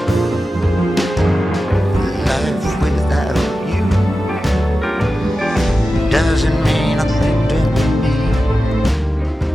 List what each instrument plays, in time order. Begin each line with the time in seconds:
Already playing: analog synth pad C5
0.06 cello section F2, analog synth pad F3 C4 G#4, viola section F3 G#4
0.30 cello section F2, viola section C4
0.53 cello section F2, viola section G#3
0.76 cello section F2, viola section F3
1.24 cello section F2, viola section G#3
1.47 cello section F2, viola section F3
1.94 cello section D2, viola section F#3 F#4, analog synth pad F#3 A3 A4 D5, taiko
2.17 cello section D2, viola section D4
2.41 cello section D2, viola section A3
2.64 cello section D2, viola section F#3, taiko
3.12 cello section D2, viola section A3
3.35 cello section D2, viola section F#3
3.81 cello section F#2, viola section F#3 A4, analog synth pad C#5, cymbal swell
4.05 cello section F#2, viola section C#4
4.29 cello section F#2, viola section A3
4.51 cello section F#2, viola section F#3
4.74 analog synth pad E3 B3 G#4 D5, viola section G#4
4.98 cello section E2, viola section B3
5.22 cello section E2, viola section G#3
5.68 sub bass A1, double bass section A1, cello section A2, analog synth bass A2, analog synth pad A3 C4 A4 C5, french horn section E4, viola section A4 C5, violin section E5, taiko, impact
5.91 analog synth bass A3, viola section A4 C5
6.15 double bass section A1, cello section A2, analog synth bass A2, viola section A4 C5
6.39 analog synth bass A2, viola section A4 C5, taiko
6.61 double bass section A1, cello section A2, analog synth bass A2, french horn section D4, viola section A4 C5, violin section D5
6.85 analog synth bass A3, viola section A4 C5
7.09 double bass section A1, analog synth bass A2, cello section A2, viola section A4 C5
7.33 analog synth bass A2, viola section A4 C5
7.55 double bass section A1, analog synth bass A2, cello section A2, french horn section C4, viola section A4 C5, violin section C5, taiko
7.79 analog synth bass A3, viola section A4 C5
8.03 double bass section A1, cello section A2, analog synth bass A2, french horn section C4, viola section A4 C5, violin section C5
8.27 analog synth bass A2, viola section A4 C5, taiko
8.37 french horn section D4, violin section D5
8.50 double bass section A1, analog synth bass A2, cello section A2, french horn section C4, viola section A4 C5, violin section C5
8.74 analog synth bass A3, viola section A4 C5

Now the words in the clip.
Life without you doesn't mean a thing to me.